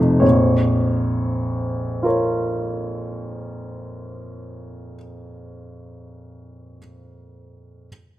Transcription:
0, 0, Header, 1, 2, 480
1, 0, Start_track
1, 0, Key_signature, -5, "minor"
1, 0, Tempo, 500000
1, 7860, End_track
2, 0, Start_track
2, 0, Title_t, "Grand piano"
2, 0, Program_c, 0, 0
2, 0, Control_c, 0, 64, 127
2, 0, Note_on_c, 0, 41, 41
2, 0, Note_on_c, 0, 48, 27
2, 0, Note_on_c, 0, 53, 26
2, 0, Note_on_c, 0, 57, 28
2, 0, Note_on_c, 0, 63, 29
2, 0, Note_on_c, 0, 72, 48
2, 191, Note_on_c, 0, 73, 43
2, 194, Note_off_c, 0, 41, 0
2, 208, Note_on_c, 0, 41, 37
2, 209, Note_on_c, 0, 34, 35
2, 214, Note_off_c, 0, 48, 0
2, 218, Note_off_c, 0, 72, 0
2, 244, Control_c, 0, 64, 0
2, 245, Note_off_c, 0, 63, 0
2, 246, Note_off_c, 0, 53, 0
2, 250, Note_off_c, 0, 57, 0
2, 524, Control_c, 0, 64, 127
2, 1946, Note_on_c, 0, 65, 29
2, 1964, Note_on_c, 0, 70, 31
2, 1968, Note_off_c, 0, 73, 0
2, 1982, Note_on_c, 0, 73, 31
2, 4752, Note_off_c, 0, 41, 0
2, 4753, Note_off_c, 0, 34, 0
2, 6490, Note_off_c, 0, 65, 0
2, 6507, Note_off_c, 0, 70, 0
2, 6526, Note_off_c, 0, 73, 0
2, 7572, Control_c, 0, 64, 0
2, 7860, End_track
0, 0, End_of_file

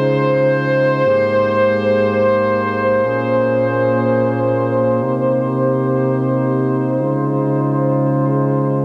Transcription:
0, 0, Header, 1, 2, 480
1, 0, Start_track
1, 0, Tempo, 500000
1, 8494, End_track
2, 0, Start_track
2, 0, Title_t, "Brass ensemble"
2, 0, Program_c, 0, 61
2, 0, Note_on_c, 0, 49, 80
2, 0, Note_on_c, 0, 56, 75
2, 0, Note_on_c, 0, 63, 74
2, 0, Note_on_c, 0, 65, 73
2, 0, Note_on_c, 0, 72, 88
2, 979, Note_off_c, 0, 63, 0
2, 998, Note_off_c, 0, 49, 0
2, 998, Note_off_c, 0, 56, 0
2, 998, Note_off_c, 0, 65, 0
2, 1016, Note_on_c, 0, 58, 73
2, 1017, Note_on_c, 0, 44, 78
2, 1017, Note_on_c, 0, 67, 70
2, 1018, Note_on_c, 0, 56, 75
2, 2902, Note_off_c, 0, 44, 0
2, 2902, Note_off_c, 0, 56, 0
2, 2902, Note_off_c, 0, 67, 0
2, 2922, Note_on_c, 0, 46, 80
2, 2922, Note_on_c, 0, 61, 75
2, 2922, Note_on_c, 0, 68, 71
2, 4806, Note_off_c, 0, 68, 0
2, 4807, Note_off_c, 0, 46, 0
2, 4807, Note_off_c, 0, 61, 0
2, 4826, Note_on_c, 0, 63, 74
2, 4826, Note_on_c, 0, 67, 70
2, 4827, Note_on_c, 0, 48, 81
2, 6690, Note_off_c, 0, 58, 0
2, 6710, Note_off_c, 0, 67, 0
2, 6711, Note_off_c, 0, 48, 0
2, 6729, Note_on_c, 0, 49, 80
2, 6730, Note_on_c, 0, 56, 74
2, 6730, Note_on_c, 0, 65, 73
2, 8494, Note_off_c, 0, 49, 0
2, 8494, Note_off_c, 0, 56, 0
2, 8494, Note_off_c, 0, 63, 0
2, 8494, Note_off_c, 0, 65, 0
2, 8494, Note_off_c, 0, 72, 0
2, 8494, End_track
0, 0, End_of_file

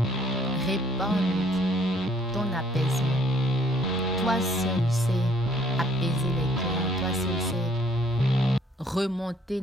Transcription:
0, 0, Header, 1, 2, 480
1, 0, Start_track
1, 0, Tempo, 680272
1, 28, Time_signature, 4, 2, 24, 8
1, 6054, End_track
2, 0, Start_track
2, 0, Title_t, "Distorted electric guitar"
2, 0, Program_c, 0, 30
2, 30, Note_on_c, 0, 36, 110
2, 783, Note_off_c, 0, 36, 0
2, 788, Note_on_c, 0, 42, 94
2, 1455, Note_off_c, 0, 42, 0
2, 1468, Note_on_c, 0, 46, 123
2, 1938, Note_off_c, 0, 46, 0
2, 1945, Note_on_c, 0, 36, 103
2, 2704, Note_off_c, 0, 36, 0
2, 2704, Note_on_c, 0, 42, 97
2, 3374, Note_off_c, 0, 42, 0
2, 3381, Note_on_c, 0, 46, 112
2, 3856, Note_off_c, 0, 46, 0
2, 3860, Note_on_c, 0, 36, 106
2, 4633, Note_off_c, 0, 36, 0
2, 4633, Note_on_c, 0, 42, 89
2, 5301, Note_off_c, 0, 42, 0
2, 5306, Note_on_c, 0, 46, 113
2, 5782, Note_off_c, 0, 46, 0
2, 5789, Note_on_c, 0, 36, 117
2, 6054, Note_off_c, 0, 36, 0
2, 6054, End_track
0, 0, End_of_file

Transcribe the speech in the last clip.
répandre ton apaisement. Toi seul sais apaiser les cœurs. Toi seul sais remonter